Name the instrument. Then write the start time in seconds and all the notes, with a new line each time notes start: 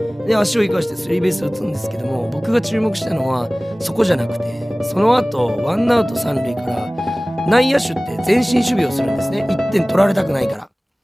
nylon-string guitar
Already playing: A#2
0.09 D3
0.19 C5
0.29 C5
0.39 C5
0.59 A#4
0.69 A#4
0.79 A#4
0.89 D3
0.99 A#4
1.10 A#4
1.21 A#4
1.30 G3
1.42 C5
1.52 C5
1.63 C5
1.74 A2
1.84 C#5
1.94 C#5
2.04 C#5
2.14 E3
2.23 C#5
2.32 C#5
2.43 C#5
2.53 E3
2.64 D5
2.74 D5
2.83 D5
3.02 E5
3.11 E5
3.20 E5
3.30 E3
3.41 C#5
3.51 C#5
3.61 C#5
3.71 A3
3.81 C#5
3.90 C#5
3.99 C#5
4.08 A#2
4.20 D5
4.29 D5
4.40 D5
4.51 D3
4.62 D5
4.70 D5
4.80 D5
4.90 D3
4.99 D5
5.09 D5
5.19 D5
5.38 D5
5.48 D5
5.58 D5
5.69 D3
5.77 E5
5.87 E5
5.97 E5
6.05 A#3
6.16 E5
6.26 E5
6.36 E5
6.46 B2
6.57 F#5
6.67 F#5
6.77 F#5
6.86 E3
6.98 G#5
7.07 G#5
7.17 G#5
7.26 E3
7.38 G#5
7.48 G#5
7.57 G#5
7.76 F#5
7.85 F#5
7.96 F#5
8.07 E3
8.19 F#5
8.27 F#5
8.36 F#5
8.48 B3
8.56 F#5
8.67 F#5
8.79 F#5
8.89 C#3
8.99 E5
9.08 E5
9.18 E5
9.30 A3
9.40 E5
9.49 E5
9.59 E5
9.68 A3
9.79 E5
9.89 E5
9.99 E5
10.19 C#5
10.29 C#5
10.41 C#5
10.51 A3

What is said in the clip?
で足を生かしてスリーベース打つんですけども僕が注目したのはそこじゃなくてその後ワンアウト三塁から内野手って前進守備をするんですね。1点取られたくないから。